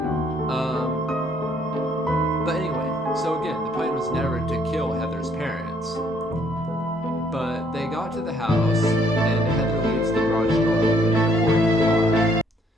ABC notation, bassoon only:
X:1
M:12/8
L:1/16
Q:3/8=59
K:Am
V:1 name="Bassoon"
A,24- | A,6 A,6 E6 C4 B,2 | z4 A, z4 z A, z4 z A, z4 z A, z |]